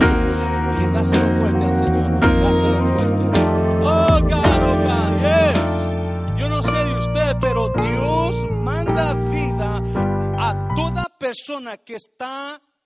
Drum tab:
HH |xxxxxx|xxxxxx|xxxxxx|------|
SD |--oo--|--oo--|--oo--|------|
BD |o-----|o----o|o-----|------|

HH |------|
SD |------|
BD |------|